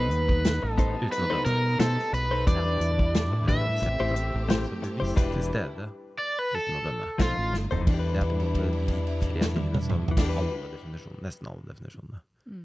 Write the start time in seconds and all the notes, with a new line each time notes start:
Already playing: B1 G3 B3 D#4 A4 B4 C5
0.11 D#2, muted clean electric guitar stroke, closed hi-hat
0.29 muted clean electric guitar stroke, kick
0.45 snare, closed hi-hat
0.63 A1, muted clean electric guitar stroke
0.72 A4
0.78 B3 D#4 A4 C5, kick, closed hi-hat
0.96 muted clean electric guitar stroke
1.12 B4, muted clean electric guitar stroke, closed hi-hat
1.30 B3 D#4 A4 C5
1.45 B2 A#4, muted clean electric guitar stroke, closed hi-hat
1.79 B2 B3 D#4 A4 C5, snare, closed hi-hat
1.98 muted clean electric guitar stroke, snare
2.13 B1 B4, muted clean electric guitar stroke, closed hi-hat
2.31 D#4 A4 C5
2.47 E2 E3 G3 D4 E4 G4 B4 D5, kick, closed hi-hat
2.65 E3 D4 G4 B4
2.80 E2, muted clean electric guitar stroke, closed hi-hat
2.99 muted clean electric guitar stroke, kick
3.15 snare, closed hi-hat
3.32 A2, muted clean electric guitar stroke
3.48 E3 D4 G4 B4 E5, kick, closed hi-hat
3.66 muted clean electric guitar stroke
3.82 A1 A3 C4 G4, muted clean electric guitar stroke, closed hi-hat
4.00 A1 A3 E4 G4 C5
4.15 muted clean electric guitar stroke, closed hi-hat
4.34 A1
4.49 A3 E4 G4 C5, snare, closed hi-hat
4.67 muted clean electric guitar stroke
4.82 muted clean electric guitar stroke, closed hi-hat
5.00 F#1 E4 G4 C5
5.16 E1 E3 G3 D4 E4 G4 B4, kick, closed hi-hat, crash
5.34 E3 D4 G4 B4
6.18 D5
6.39 B4
6.55 A4
7.18 B1 F3 A3 D#4 F4 A4 C5, kick, snare, closed hi-hat
7.37 A1, muted clean electric guitar stroke
7.52 G1, muted clean electric guitar stroke, snare
7.71 F1 D#4 A4 C5, floor tom
7.81 E3
7.86 E2 G3 D4 E4, kick, crash
7.94 G4
7.99 B4
8.21 kick, crash
8.40 crash
8.55 kick, crash
8.73 crash
8.88 kick, crash
9.07 crash
9.22 kick, crash
9.41 snare
9.56 high tom
9.74 mid tom
9.89 mid tom
10.08 E3, floor tom
10.16 E2 G3 D4 E4, kick, snare, crash
10.24 G4
10.29 B4